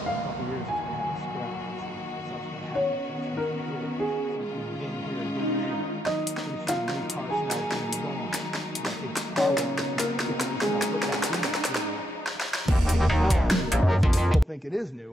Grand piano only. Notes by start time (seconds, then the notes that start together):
0.06 F5
0.68 G#5
2.75 C#5
3.37 A#4
3.99 G#4
6.06 D#4 D#5
6.68 F4 F5
7.30 G#4 G#5
9.37 C#4 C#5
9.99 A#3 A#4
10.61 G#3 G#4